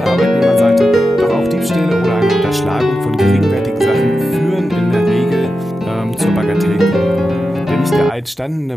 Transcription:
0.00 0.20 G2 medium
0.00 0.19 D4 soft
0.06 0.20 F3 medium
0.06 0.18 C5 loud
0.18 1.68 F#3 medium
0.18 0.57 A#3 soft
0.18 1.29 E4 soft
0.18 0.42 A#4 loud
0.22 0.79 G#4 soft
0.42 0.93 C#5 loud
0.58 1.31 A#3 medium
0.80 1.18 G#4 medium
0.93 1.68 C#3 medium
0.93 1.55 A#4 loud
1.18 1.26 F#4 medium
1.30 1.56 A#3 medium
1.30 1.68 E4 medium
1.57 1.68 A#3 soft
1.69 2.43 F3 medium
1.69 2.06 F4 soft
1.69 1.91 C5 medium
1.69 2.21 E5 soft
1.91 2.04 A#4 medium
2.04 2.29 F4 medium
2.04 2.42 A4 medium
2.22 2.43 G4 medium
2.29 2.80 G#4 medium
2.43 3.16 D3 medium
2.43 2.68 D4 soft
2.70 2.80 D4 soft
2.80 3.17 D4 medium
2.80 3.18 F#4 loud
3.19 3.56 G2 medium
3.19 3.92 A#3 medium
3.19 3.92 D4 soft
3.19 3.42 F4 soft
3.19 3.33 G4 medium
3.43 3.93 A4 loud
3.56 3.80 A2 medium
3.80 3.93 A#2 medium
3.80 4.67 G4 medium
3.94 4.30 C3 medium
3.94 4.31 E3 soft
3.94 4.69 A#3 medium
3.94 4.19 D4 soft
4.21 4.56 D4 soft
4.32 4.67 E3 medium
4.58 4.69 D4 soft
4.70 6.16 F3 medium
4.70 5.06 A3 soft
4.70 5.06 E4 soft
4.70 4.93 F4 soft
4.70 6.18 C5 soft
4.93 5.30 G#4 medium
5.07 5.79 A3 medium
5.07 6.17 E4 soft
5.32 5.43 A4 medium
5.44 6.16 C3 medium
5.81 6.16 A3 medium
6.19 6.91 E3 medium
6.19 6.54 G3 soft
6.19 6.92 D4 soft
6.19 6.42 E4 soft
6.19 6.79 A#4 soft
6.43 6.79 G#4 medium
6.55 6.78 F3 medium
6.79 6.91 G3 medium
6.79 6.92 A#4 loud
6.92 7.65 A2 medium
6.92 7.66 F3 medium
6.92 7.17 C#4 medium
6.92 7.66 G4 medium
6.92 7.70 C5 medium
7.18 7.65 C#4 medium
7.29 7.54 C3 medium
7.55 7.66 C#3 medium
7.67 8.11 D3 medium
7.67 8.03 F3 soft
7.67 8.11 C4 soft
7.67 8.11 F4 soft
7.92 8.11 G#4 medium
8.04 8.11 F3 medium

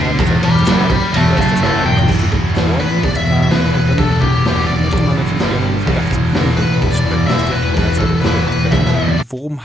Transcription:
0.00 0.17 D2 loud
0.00 0.17 D3 loud
0.17 0.41 E1 loud
0.17 0.41 E2 loud
0.17 kick loud
0.17 ride loud
0.42 0.64 E1 medium
0.42 0.61 E2 medium
0.42 0.67 D5 medium
0.42 0.66 B5 loud
0.42 ride medium
0.65 0.88 F#1 medium
0.65 0.88 F#2 loud
0.65 0.89 D5 medium
0.65 0.90 B5 medium
0.65 snare loud
0.65 ride loud
0.88 1.13 D5 medium
0.88 muted distorted electric guitar stroke medium
0.88 muted fingered electric bass stroke soft
0.88 kick medium
0.88 ride medium
0.93 1.14 B5 medium
1.12 1.35 E1 loud
1.12 1.35 E2 loud
1.12 ride loud
1.16 1.37 E5 medium
1.16 1.38 A5 medium
1.36 1.59 F#1 loud
1.36 1.58 F#2 loud
1.36 kick medium
1.36 ride medium
1.41 1.61 E5 medium
1.41 1.62 A5 loud
1.59 1.83 F#1 medium
1.59 1.83 F#2 loud
1.59 1.83 E5 medium
1.59 snare medium
1.63 1.85 A5 loud
1.84 2.06 E1 loud
1.84 2.06 E2 loud
1.84 2.08 G5 loud
1.84 mid tom medium
1.97 floor tom medium
2.07 2.28 E1 medium
2.07 2.30 E2 medium
2.07 2.30 B2 medium
2.07 2.30 E3 medium
2.07 kick loud
2.07 crash loud
2.31 2.52 E1 medium
2.31 2.52 E2 medium
2.31 2.52 B2 medium
2.31 kick medium
2.54 2.75 E1 medium
2.54 2.77 E2 medium
2.54 2.77 B2 medium
2.54 2.78 E3 medium
2.54 snare loud
2.54 open hi-hat medium
2.79 2.99 A1 medium
2.79 3.00 E2 medium
2.79 3.00 B2 medium
2.79 3.04 B4 medium
3.02 3.23 E1 medium
3.02 3.23 E2 medium
3.02 3.24 B2 medium
3.02 3.16 D5 medium
3.02 kick loud
3.02 open hi-hat medium
3.17 3.52 E5 medium
3.26 3.47 E2 medium
3.26 3.46 E2 medium
3.26 3.47 B2 medium
3.50 3.70 E1 medium
3.50 3.72 E2 medium
3.50 3.72 B2 medium
3.50 3.72 E3 medium
3.50 3.73 B4 medium
3.50 snare loud
3.50 open hi-hat medium
3.75 3.94 E1 medium
3.75 3.96 E2 medium
3.75 3.96 B2 medium
3.75 3.98 B4 medium
3.98 4.18 E1 medium
3.98 4.19 E2 medium
3.98 4.19 B2 medium
3.98 5.40 E3 medium
3.98 4.22 A4 medium
3.98 kick loud
3.98 open hi-hat soft
4.21 4.42 E1 medium
4.21 4.43 E2 medium
4.21 4.43 B2 medium
4.21 4.70 G4 medium
4.21 kick medium
4.45 4.65 E1 medium
4.45 4.67 E2 medium
4.45 4.68 B2 loud
4.45 4.68 E3 loud
4.45 snare loud
4.45 open hi-hat medium
4.67 4.89 E1 medium
4.67 4.90 E2 medium
4.67 4.90 B2 medium
4.67 5.12 D5 medium
4.92 5.12 E1 medium
4.92 5.13 E2 medium
4.92 5.14 B2 medium
4.92 kick loud
4.92 open hi-hat medium
5.16 5.36 F#1 medium
5.16 5.38 E2 medium
5.16 5.38 B2 medium
5.16 5.39 E3 medium
5.40 5.81 G1 medium
5.40 5.62 G2 medium
5.40 5.62 D3 medium
5.40 5.63 G3 loud
5.40 snare loud
5.40 open hi-hat medium
5.64 5.85 G2 medium
5.64 5.85 D3 medium
5.87 6.07 E1 medium
5.87 6.09 E2 medium
5.87 6.09 B2 medium
5.87 6.10 E3 loud
5.87 kick loud
5.87 open hi-hat medium
6.11 6.31 E1 medium
6.11 6.32 E2 medium
6.11 6.32 B2 medium
6.11 kick medium
6.34 6.54 E1 medium
6.34 6.56 E2 medium
6.34 6.57 B2 medium
6.34 6.57 E3 medium
6.34 snare loud
6.34 open hi-hat medium
6.57 6.78 A1 medium
6.57 6.79 E2 medium
6.57 6.80 B2 medium
6.57 6.91 B4 medium
6.82 7.02 E1 medium
6.82 7.03 E2 medium
6.82 7.03 B2 medium
6.82 kick loud
6.82 open hi-hat medium
6.91 7.26 D5 medium
7.05 7.27 E2 medium
7.05 7.26 E2 medium
7.05 7.27 B2 medium
7.27 7.50 E1 medium
7.27 7.51 E2 medium
7.27 7.52 B2 medium
7.27 7.52 E3 medium
7.27 7.53 E5 loud
7.27 snare loud
7.27 open hi-hat medium
7.51 7.73 E1 medium
7.51 7.75 E2 medium
7.51 7.75 B2 medium
7.51 7.73 B4 medium
7.74 7.97 E1 medium
7.74 7.98 E2 medium
7.74 7.98 B2 medium
7.74 7.98 B4 medium
7.74 kick loud
7.74 open hi-hat medium
7.79 9.19 E3 medium
7.98 8.21 E1 medium
7.98 8.22 E2 medium
7.98 8.22 B2 medium
7.98 8.21 A4 medium
7.98 kick medium
8.21 8.44 E1 medium
8.21 8.46 E2 medium
8.21 8.47 B2 medium
8.21 8.47 E3 medium
8.21 8.46 B4 medium
8.21 snare loud
8.21 open hi-hat medium
8.47 8.68 E1 medium
8.47 8.70 E2 medium
8.47 8.70 B2 medium
8.47 8.72 B4 medium
8.71 8.92 E1 medium
8.71 8.93 E2 medium
8.71 8.94 B2 medium
8.71 8.95 E5 medium
8.71 kick loud
8.71 snare medium
8.85 snare medium
8.94 9.17 E2 medium
8.94 9.16 E2 medium
8.94 9.18 B2 medium
8.94 9.18 E3 medium
8.94 9.23 D5 medium
9.08 high tom medium
9.18 9.23 D2 medium
9.18 9.23 D3 medium
9.18 9.23 A3 medium
9.18 9.23 D4 medium
9.18 mid tom medium

